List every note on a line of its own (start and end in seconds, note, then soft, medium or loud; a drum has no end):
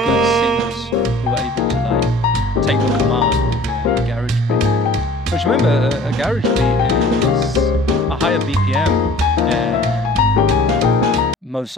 0.00 0.89 A#3 medium
0.06 1.01 F1 medium
0.06 0.25 G#3 medium
0.06 0.26 C#4 soft
0.06 0.25 G4 medium
0.06 0.25 C5 medium
0.06 0.26 D#5 medium
0.06 open hi-hat soft
0.38 open hi-hat soft
0.59 snare soft
0.71 closed hi-hat soft
0.92 1.03 G3 medium
0.92 1.03 C4 medium
0.92 1.03 F4 medium
0.92 1.04 A#4 medium
0.92 1.04 C#5 medium
0.92 open hi-hat soft
1.04 1.36 A#1 medium
1.04 ride medium
1.26 1.67 G5 medium
1.37 1.69 C#2 medium
1.37 hi-hat pedal soft
1.37 ride medium
1.57 1.68 F3 medium
1.57 1.68 A#3 medium
1.57 1.69 D#4 medium
1.57 1.69 G#4 medium
1.57 ride soft
1.70 2.02 C2 medium
1.70 1.91 F5 medium
1.70 ride soft
1.90 2.01 F3 medium
1.90 2.01 A#3 medium
1.90 2.02 D#4 medium
1.90 2.01 G#4 medium
1.90 2.04 C#5 medium
2.02 2.33 A#1 medium
2.02 ride medium
2.24 2.65 A#5 medium
2.34 2.66 G1 medium
2.34 hi-hat pedal medium
2.34 ride medium
2.55 2.98 D#3 medium
2.55 2.98 G#3 medium
2.55 2.98 C#4 medium
2.55 2.98 G4 medium
2.66 2.98 G#1 medium
2.66 ride medium
2.71 2.89 G#5 medium
2.79 snare soft
2.87 3.01 F5 medium
2.87 snare soft
2.87 ride soft
2.99 3.31 A#1 medium
2.99 3.48 D#3 medium
2.99 3.48 G#3 medium
2.99 3.48 C#4 medium
2.99 3.48 G4 medium
2.99 ride medium
3.21 3.63 A#5 loud
3.31 3.42 C2 medium
3.31 hi-hat pedal medium
3.31 ride medium
3.42 3.53 A#1 soft
3.52 3.63 G#1 medium
3.52 kick soft
3.52 ride soft
3.64 3.96 C#2 medium
3.64 ride medium
3.68 3.86 G#5 medium
3.85 3.96 G3 medium
3.85 3.96 C4 medium
3.85 3.96 F4 medium
3.85 3.96 A#4 medium
3.85 3.94 F5 medium
3.96 4.28 A#1 medium
3.96 ride medium
4.29 4.61 A#2 medium
4.29 hi-hat pedal medium
4.29 ride medium
4.49 4.92 F3 medium
4.49 4.92 A#3 medium
4.49 4.92 D#4 medium
4.49 4.92 G#4 medium
4.61 4.93 G#2 medium
4.61 hi-hat pedal medium
4.61 ride medium
4.65 4.83 G#5 medium
4.86 5.26 G5 medium
4.94 5.25 C#2 medium
4.94 ride medium
5.26 5.58 F2 medium
5.26 hi-hat pedal medium
5.26 ride medium
5.32 5.49 F5 medium
5.46 5.89 F3 medium
5.46 5.89 A#3 medium
5.46 5.89 D#4 medium
5.46 5.90 G#4 medium
5.59 5.90 A#1 medium
5.59 ride medium
5.91 6.03 C#2 medium
5.91 ride medium
6.03 6.13 A#1 medium
6.11 6.24 G#1 medium
6.11 snare soft
6.23 6.43 G#1 medium
6.23 ride medium
6.44 6.87 G3 medium
6.44 6.87 C4 medium
6.44 6.87 F4 medium
6.44 6.88 A#4 medium
6.44 muted upright bass stroke soft
6.44 snare soft
6.55 6.88 A#1 medium
6.55 hi-hat pedal medium
6.55 ride medium
6.61 6.79 G#5 medium
6.80 7.21 G5 medium
6.89 7.21 C#2 medium
6.89 7.21 F3 medium
6.89 7.21 A#3 medium
6.89 7.21 D#4 medium
6.89 7.21 G#4 medium
6.89 ride medium
7.00 snare soft
7.11 snare soft
7.21 7.54 C2 medium
7.21 7.40 D#3 medium
7.21 7.40 G#3 medium
7.21 7.41 C#4 medium
7.21 7.41 G4 medium
7.21 hi-hat pedal soft
7.21 ride medium
7.27 7.44 F5 medium
7.42 ride soft
7.54 7.86 C#2 medium
7.54 7.73 G#3 medium
7.54 7.73 C#4 medium
7.54 7.73 G4 medium
7.54 7.74 C5 medium
7.54 ride medium
7.75 kick soft
7.88 8.06 F2 medium
7.88 8.06 D#3 medium
7.88 8.06 G#3 medium
7.88 8.06 C#4 medium
7.88 8.06 G4 medium
7.88 snare soft
7.88 ride medium
8.08 muted upright bass stroke soft
8.08 kick medium
8.20 8.52 G#2 medium
8.20 8.38 F3 medium
8.20 8.39 A#3 medium
8.20 8.39 D#4 medium
8.20 8.39 G#4 medium
8.20 hi-hat pedal medium
8.20 ride medium
8.41 ride soft
8.53 8.84 G2 medium
8.53 8.74 C6 medium
8.53 hi-hat pedal soft
8.53 ride medium
8.73 9.16 A#5 medium
8.73 ride soft
8.85 9.17 F2 medium
8.85 9.03 F3 medium
8.85 9.03 A#3 medium
8.85 9.04 D#4 medium
8.85 9.04 G#4 medium
8.85 ride medium
9.05 kick soft
9.18 9.49 D#2 medium
9.18 9.32 G#5 loud
9.18 hi-hat pedal medium
9.18 ride medium
9.37 9.80 F3 medium
9.37 9.80 A#3 medium
9.37 9.80 D#4 medium
9.37 9.80 F4 medium
9.37 ride soft
9.50 9.82 C#2 medium
9.50 ride medium
9.73 9.84 E5 medium
9.82 10.14 A#1 medium
9.82 10.04 F5 medium
9.82 ride medium
10.05 10.16 G#5 medium
10.15 10.47 G#1 medium
10.15 10.36 A#5 loud
10.15 ride medium
10.36 10.78 D#3 medium
10.36 10.78 G#3 medium
10.36 10.79 C#4 medium
10.36 10.79 G4 medium
10.36 10.49 G5 medium
10.48 10.79 C2 medium
10.48 10.69 G#5 medium
10.48 hi-hat pedal medium
10.48 ride medium
10.69 10.81 F5 medium
10.69 snare soft
10.69 ride soft
10.81 10.99 A#1 medium
10.81 11.29 F3 medium
10.81 11.30 A#3 medium
10.81 11.30 D#4 medium
10.81 11.30 G#4 medium
10.81 11.02 G5 medium
10.81 ride medium
11.01 11.14 G#5 medium
11.01 muted upright bass stroke soft
11.01 snare soft
11.14 11.34 C#2 medium
11.14 hi-hat pedal medium
11.14 ride medium
11.18 11.34 A#5 medium